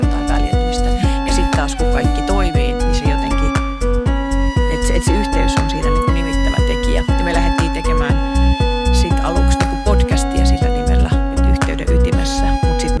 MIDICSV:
0, 0, Header, 1, 5, 480
1, 0, Start_track
1, 0, Key_signature, 3, "minor"
1, 0, Tempo, 504202
1, 25, Time_signature, 4, 2, 24, 8
1, 12350, End_track
2, 0, Start_track
2, 0, Title_t, "Violin"
2, 0, Program_c, 0, 40
2, 26, Note_on_c, 0, 78, 100
2, 989, Note_on_c, 0, 81, 105
2, 1003, Note_off_c, 0, 78, 0
2, 1696, Note_on_c, 0, 78, 110
2, 1711, Note_off_c, 0, 81, 0
2, 2668, Note_on_c, 0, 80, 94
2, 2682, Note_off_c, 0, 78, 0
2, 2907, Note_on_c, 0, 81, 112
2, 2921, Note_off_c, 0, 80, 0
2, 3149, Note_on_c, 0, 86, 95
2, 3163, Note_off_c, 0, 81, 0
2, 3627, Note_off_c, 0, 86, 0
2, 3866, Note_on_c, 0, 83, 123
2, 4834, Note_on_c, 0, 81, 110
2, 4848, Note_off_c, 0, 83, 0
2, 5549, Note_off_c, 0, 81, 0
2, 5555, Note_on_c, 0, 85, 113
2, 5795, Note_on_c, 0, 83, 127
2, 5809, Note_off_c, 0, 85, 0
2, 6750, Note_off_c, 0, 83, 0
2, 6764, Note_on_c, 0, 81, 119
2, 7477, Note_on_c, 0, 85, 102
2, 7491, Note_off_c, 0, 81, 0
2, 7639, Note_off_c, 0, 85, 0
2, 7645, Note_on_c, 0, 83, 83
2, 7711, Note_on_c, 0, 81, 117
2, 7726, Note_off_c, 0, 83, 0
2, 8671, Note_on_c, 0, 80, 114
2, 8686, Note_off_c, 0, 81, 0
2, 9633, Note_on_c, 0, 78, 101
2, 9647, Note_off_c, 0, 80, 0
2, 11069, Note_off_c, 0, 78, 0
2, 11547, Note_on_c, 0, 80, 115
2, 12350, Note_off_c, 0, 80, 0
2, 12350, End_track
3, 0, Start_track
3, 0, Title_t, "Grand piano"
3, 0, Program_c, 1, 0
3, 22, Note_on_c, 1, 62, 95
3, 392, Note_off_c, 1, 62, 0
3, 504, Note_on_c, 1, 59, 87
3, 874, Note_off_c, 1, 59, 0
3, 984, Note_on_c, 1, 61, 90
3, 1169, Note_off_c, 1, 61, 0
3, 1224, Note_on_c, 1, 61, 84
3, 1593, Note_off_c, 1, 61, 0
3, 1707, Note_on_c, 1, 59, 85
3, 1891, Note_off_c, 1, 59, 0
3, 1946, Note_on_c, 1, 62, 101
3, 2315, Note_off_c, 1, 62, 0
3, 2425, Note_on_c, 1, 59, 91
3, 2794, Note_off_c, 1, 59, 0
3, 2906, Note_on_c, 1, 61, 82
3, 3090, Note_off_c, 1, 61, 0
3, 3148, Note_on_c, 1, 61, 84
3, 3515, Note_off_c, 1, 61, 0
3, 3630, Note_on_c, 1, 59, 85
3, 3812, Note_off_c, 1, 59, 0
3, 3872, Note_on_c, 1, 61, 93
3, 4238, Note_off_c, 1, 61, 0
3, 4350, Note_on_c, 1, 59, 86
3, 4717, Note_off_c, 1, 59, 0
3, 4824, Note_on_c, 1, 61, 84
3, 5009, Note_off_c, 1, 61, 0
3, 5069, Note_on_c, 1, 61, 89
3, 5437, Note_off_c, 1, 61, 0
3, 5545, Note_on_c, 1, 59, 89
3, 5729, Note_off_c, 1, 59, 0
3, 5782, Note_on_c, 1, 61, 96
3, 6152, Note_off_c, 1, 61, 0
3, 6269, Note_on_c, 1, 59, 83
3, 6636, Note_off_c, 1, 59, 0
3, 6745, Note_on_c, 1, 61, 87
3, 6930, Note_off_c, 1, 61, 0
3, 6985, Note_on_c, 1, 61, 86
3, 7354, Note_off_c, 1, 61, 0
3, 7466, Note_on_c, 1, 59, 85
3, 7650, Note_off_c, 1, 59, 0
3, 7705, Note_on_c, 1, 61, 99
3, 8074, Note_off_c, 1, 61, 0
3, 8187, Note_on_c, 1, 59, 93
3, 8555, Note_off_c, 1, 59, 0
3, 8668, Note_on_c, 1, 61, 85
3, 8851, Note_off_c, 1, 61, 0
3, 8907, Note_on_c, 1, 61, 85
3, 9275, Note_off_c, 1, 61, 0
3, 9390, Note_on_c, 1, 59, 82
3, 9573, Note_off_c, 1, 59, 0
3, 9628, Note_on_c, 1, 61, 102
3, 9996, Note_off_c, 1, 61, 0
3, 10105, Note_on_c, 1, 59, 88
3, 10474, Note_off_c, 1, 59, 0
3, 10584, Note_on_c, 1, 61, 86
3, 10769, Note_off_c, 1, 61, 0
3, 10821, Note_on_c, 1, 61, 83
3, 11191, Note_off_c, 1, 61, 0
3, 11304, Note_on_c, 1, 59, 88
3, 11489, Note_off_c, 1, 59, 0
3, 11541, Note_on_c, 1, 61, 98
3, 11911, Note_off_c, 1, 61, 0
3, 12023, Note_on_c, 1, 59, 88
3, 12350, Note_off_c, 1, 59, 0
3, 12350, End_track
4, 0, Start_track
4, 0, Title_t, "Sub bass"
4, 0, Program_c, 2, 38
4, 263, Note_on_c, 2, 30, 97
4, 430, Note_off_c, 2, 30, 0
4, 738, Note_on_c, 2, 30, 96
4, 908, Note_off_c, 2, 30, 0
4, 1221, Note_on_c, 2, 30, 100
4, 1389, Note_off_c, 2, 30, 0
4, 1702, Note_on_c, 2, 30, 103
4, 1869, Note_off_c, 2, 30, 0
4, 2183, Note_on_c, 2, 30, 100
4, 2350, Note_off_c, 2, 30, 0
4, 2664, Note_on_c, 2, 30, 97
4, 2831, Note_off_c, 2, 30, 0
4, 3146, Note_on_c, 2, 30, 91
4, 3311, Note_off_c, 2, 30, 0
4, 3624, Note_on_c, 2, 30, 88
4, 3790, Note_off_c, 2, 30, 0
4, 4104, Note_on_c, 2, 30, 101
4, 4270, Note_off_c, 2, 30, 0
4, 4584, Note_on_c, 2, 30, 95
4, 4750, Note_off_c, 2, 30, 0
4, 5064, Note_on_c, 2, 30, 91
4, 5230, Note_off_c, 2, 30, 0
4, 5542, Note_on_c, 2, 30, 94
4, 5709, Note_off_c, 2, 30, 0
4, 6025, Note_on_c, 2, 30, 99
4, 6191, Note_off_c, 2, 30, 0
4, 6501, Note_on_c, 2, 30, 95
4, 6669, Note_off_c, 2, 30, 0
4, 6981, Note_on_c, 2, 30, 87
4, 7149, Note_off_c, 2, 30, 0
4, 7463, Note_on_c, 2, 30, 100
4, 7630, Note_off_c, 2, 30, 0
4, 7945, Note_on_c, 2, 35, 101
4, 8111, Note_off_c, 2, 35, 0
4, 8429, Note_on_c, 2, 35, 96
4, 8593, Note_off_c, 2, 35, 0
4, 8908, Note_on_c, 2, 35, 89
4, 9072, Note_off_c, 2, 35, 0
4, 9384, Note_on_c, 2, 35, 96
4, 9551, Note_off_c, 2, 35, 0
4, 9867, Note_on_c, 2, 35, 98
4, 10032, Note_off_c, 2, 35, 0
4, 10340, Note_on_c, 2, 35, 99
4, 10509, Note_off_c, 2, 35, 0
4, 10820, Note_on_c, 2, 35, 84
4, 10988, Note_off_c, 2, 35, 0
4, 11302, Note_on_c, 2, 35, 97
4, 11469, Note_off_c, 2, 35, 0
4, 11779, Note_on_c, 2, 30, 96
4, 11948, Note_off_c, 2, 30, 0
4, 12260, Note_on_c, 2, 30, 97
4, 12350, Note_off_c, 2, 30, 0
4, 12350, End_track
5, 0, Start_track
5, 0, Title_t, "Drums"
5, 24, Note_on_c, 9, 82, 45
5, 25, Note_on_c, 9, 36, 110
5, 119, Note_off_c, 9, 82, 0
5, 120, Note_off_c, 9, 36, 0
5, 262, Note_on_c, 9, 82, 64
5, 358, Note_off_c, 9, 82, 0
5, 501, Note_on_c, 9, 82, 44
5, 505, Note_on_c, 9, 36, 108
5, 596, Note_off_c, 9, 82, 0
5, 600, Note_off_c, 9, 36, 0
5, 742, Note_on_c, 9, 82, 65
5, 837, Note_off_c, 9, 82, 0
5, 862, Note_on_c, 9, 82, 29
5, 957, Note_off_c, 9, 82, 0
5, 983, Note_on_c, 9, 82, 48
5, 985, Note_on_c, 9, 36, 107
5, 1079, Note_off_c, 9, 82, 0
5, 1080, Note_off_c, 9, 36, 0
5, 1221, Note_on_c, 9, 82, 65
5, 1317, Note_off_c, 9, 82, 0
5, 1462, Note_on_c, 9, 39, 70
5, 1462, Note_on_c, 9, 82, 45
5, 1466, Note_on_c, 9, 36, 104
5, 1557, Note_off_c, 9, 39, 0
5, 1557, Note_off_c, 9, 82, 0
5, 1561, Note_off_c, 9, 36, 0
5, 1703, Note_on_c, 9, 82, 64
5, 1798, Note_off_c, 9, 82, 0
5, 1823, Note_on_c, 9, 82, 30
5, 1918, Note_off_c, 9, 82, 0
5, 1942, Note_on_c, 9, 82, 44
5, 1945, Note_on_c, 9, 36, 108
5, 2037, Note_off_c, 9, 82, 0
5, 2040, Note_off_c, 9, 36, 0
5, 2184, Note_on_c, 9, 82, 64
5, 2279, Note_off_c, 9, 82, 0
5, 2425, Note_on_c, 9, 82, 42
5, 2426, Note_on_c, 9, 36, 110
5, 2520, Note_off_c, 9, 82, 0
5, 2521, Note_off_c, 9, 36, 0
5, 2664, Note_on_c, 9, 82, 65
5, 2759, Note_off_c, 9, 82, 0
5, 2784, Note_on_c, 9, 82, 30
5, 2880, Note_off_c, 9, 82, 0
5, 2905, Note_on_c, 9, 82, 45
5, 2906, Note_on_c, 9, 36, 105
5, 3001, Note_off_c, 9, 36, 0
5, 3001, Note_off_c, 9, 82, 0
5, 3146, Note_on_c, 9, 82, 63
5, 3242, Note_off_c, 9, 82, 0
5, 3385, Note_on_c, 9, 36, 103
5, 3388, Note_on_c, 9, 39, 66
5, 3388, Note_on_c, 9, 82, 44
5, 3481, Note_off_c, 9, 36, 0
5, 3483, Note_off_c, 9, 39, 0
5, 3483, Note_off_c, 9, 82, 0
5, 3627, Note_on_c, 9, 82, 67
5, 3722, Note_off_c, 9, 82, 0
5, 3746, Note_on_c, 9, 82, 31
5, 3841, Note_off_c, 9, 82, 0
5, 3865, Note_on_c, 9, 36, 100
5, 3867, Note_on_c, 9, 82, 39
5, 3960, Note_off_c, 9, 36, 0
5, 3962, Note_off_c, 9, 82, 0
5, 4107, Note_on_c, 9, 82, 60
5, 4202, Note_off_c, 9, 82, 0
5, 4345, Note_on_c, 9, 36, 108
5, 4348, Note_on_c, 9, 82, 41
5, 4440, Note_off_c, 9, 36, 0
5, 4443, Note_off_c, 9, 82, 0
5, 4587, Note_on_c, 9, 82, 64
5, 4682, Note_off_c, 9, 82, 0
5, 4707, Note_on_c, 9, 82, 28
5, 4802, Note_off_c, 9, 82, 0
5, 4825, Note_on_c, 9, 36, 106
5, 4825, Note_on_c, 9, 82, 43
5, 4921, Note_off_c, 9, 36, 0
5, 4921, Note_off_c, 9, 82, 0
5, 5068, Note_on_c, 9, 82, 61
5, 5163, Note_off_c, 9, 82, 0
5, 5305, Note_on_c, 9, 36, 100
5, 5307, Note_on_c, 9, 39, 64
5, 5307, Note_on_c, 9, 82, 43
5, 5400, Note_off_c, 9, 36, 0
5, 5402, Note_off_c, 9, 39, 0
5, 5402, Note_off_c, 9, 82, 0
5, 5546, Note_on_c, 9, 82, 60
5, 5641, Note_off_c, 9, 82, 0
5, 5664, Note_on_c, 9, 82, 29
5, 5760, Note_off_c, 9, 82, 0
5, 5784, Note_on_c, 9, 82, 38
5, 5785, Note_on_c, 9, 36, 100
5, 5879, Note_off_c, 9, 82, 0
5, 5880, Note_off_c, 9, 36, 0
5, 6025, Note_on_c, 9, 82, 61
5, 6120, Note_off_c, 9, 82, 0
5, 6266, Note_on_c, 9, 36, 106
5, 6267, Note_on_c, 9, 82, 42
5, 6361, Note_off_c, 9, 36, 0
5, 6362, Note_off_c, 9, 82, 0
5, 6508, Note_on_c, 9, 82, 59
5, 6603, Note_off_c, 9, 82, 0
5, 6628, Note_on_c, 9, 82, 25
5, 6723, Note_off_c, 9, 82, 0
5, 6745, Note_on_c, 9, 36, 98
5, 6747, Note_on_c, 9, 82, 43
5, 6841, Note_off_c, 9, 36, 0
5, 6842, Note_off_c, 9, 82, 0
5, 6989, Note_on_c, 9, 82, 59
5, 7084, Note_off_c, 9, 82, 0
5, 7226, Note_on_c, 9, 39, 69
5, 7226, Note_on_c, 9, 82, 43
5, 7227, Note_on_c, 9, 36, 100
5, 7321, Note_off_c, 9, 39, 0
5, 7321, Note_off_c, 9, 82, 0
5, 7322, Note_off_c, 9, 36, 0
5, 7468, Note_on_c, 9, 82, 59
5, 7563, Note_off_c, 9, 82, 0
5, 7589, Note_on_c, 9, 82, 28
5, 7684, Note_off_c, 9, 82, 0
5, 7707, Note_on_c, 9, 82, 38
5, 7708, Note_on_c, 9, 36, 101
5, 7803, Note_off_c, 9, 36, 0
5, 7803, Note_off_c, 9, 82, 0
5, 7949, Note_on_c, 9, 82, 62
5, 8044, Note_off_c, 9, 82, 0
5, 8189, Note_on_c, 9, 36, 95
5, 8189, Note_on_c, 9, 82, 42
5, 8284, Note_off_c, 9, 36, 0
5, 8284, Note_off_c, 9, 82, 0
5, 8428, Note_on_c, 9, 82, 56
5, 8523, Note_off_c, 9, 82, 0
5, 8548, Note_on_c, 9, 82, 26
5, 8643, Note_off_c, 9, 82, 0
5, 8669, Note_on_c, 9, 36, 104
5, 8669, Note_on_c, 9, 82, 42
5, 8764, Note_off_c, 9, 36, 0
5, 8765, Note_off_c, 9, 82, 0
5, 8910, Note_on_c, 9, 82, 55
5, 9005, Note_off_c, 9, 82, 0
5, 9148, Note_on_c, 9, 36, 93
5, 9150, Note_on_c, 9, 39, 71
5, 9150, Note_on_c, 9, 82, 40
5, 9243, Note_off_c, 9, 36, 0
5, 9246, Note_off_c, 9, 39, 0
5, 9246, Note_off_c, 9, 82, 0
5, 9387, Note_on_c, 9, 82, 60
5, 9482, Note_off_c, 9, 82, 0
5, 9506, Note_on_c, 9, 82, 27
5, 9601, Note_off_c, 9, 82, 0
5, 9626, Note_on_c, 9, 82, 42
5, 9627, Note_on_c, 9, 36, 99
5, 9721, Note_off_c, 9, 82, 0
5, 9722, Note_off_c, 9, 36, 0
5, 9869, Note_on_c, 9, 82, 58
5, 9964, Note_off_c, 9, 82, 0
5, 10105, Note_on_c, 9, 36, 102
5, 10106, Note_on_c, 9, 82, 42
5, 10201, Note_off_c, 9, 36, 0
5, 10201, Note_off_c, 9, 82, 0
5, 10345, Note_on_c, 9, 82, 60
5, 10440, Note_off_c, 9, 82, 0
5, 10466, Note_on_c, 9, 82, 27
5, 10561, Note_off_c, 9, 82, 0
5, 10584, Note_on_c, 9, 36, 104
5, 10584, Note_on_c, 9, 82, 41
5, 10679, Note_off_c, 9, 36, 0
5, 10679, Note_off_c, 9, 82, 0
5, 10824, Note_on_c, 9, 82, 60
5, 10920, Note_off_c, 9, 82, 0
5, 11064, Note_on_c, 9, 36, 92
5, 11065, Note_on_c, 9, 39, 75
5, 11065, Note_on_c, 9, 82, 40
5, 11159, Note_off_c, 9, 36, 0
5, 11160, Note_off_c, 9, 39, 0
5, 11160, Note_off_c, 9, 82, 0
5, 11303, Note_on_c, 9, 82, 59
5, 11398, Note_off_c, 9, 82, 0
5, 11423, Note_on_c, 9, 82, 28
5, 11519, Note_off_c, 9, 82, 0
5, 11543, Note_on_c, 9, 36, 105
5, 11543, Note_on_c, 9, 49, 79
5, 11543, Note_on_c, 9, 82, 45
5, 11638, Note_off_c, 9, 36, 0
5, 11638, Note_off_c, 9, 49, 0
5, 11638, Note_off_c, 9, 82, 0
5, 11782, Note_on_c, 9, 82, 62
5, 11877, Note_off_c, 9, 82, 0
5, 12023, Note_on_c, 9, 82, 41
5, 12024, Note_on_c, 9, 36, 110
5, 12118, Note_off_c, 9, 82, 0
5, 12119, Note_off_c, 9, 36, 0
5, 12261, Note_on_c, 9, 82, 65
5, 12350, Note_off_c, 9, 82, 0
5, 12350, End_track
0, 0, End_of_file